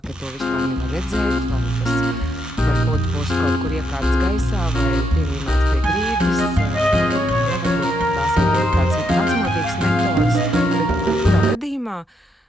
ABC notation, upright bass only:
X:1
M:4/4
L:1/8
Q:1/4=166
K:Fm
V:1 name="Upright bass" clef=bass
F,,,4 C,,2 C,,2 | B,,,4 E,,2 B,,,2 | F,,4 C,,2 C,,2 | B,,,4 E,,2 C,,2 |
F,, z3 A,,2 A,,2 | B,,, z3 E,,2 G,,2 | F,, z3 A,,2 A,,2 | B,,, z3 E,,2 G,,2 |]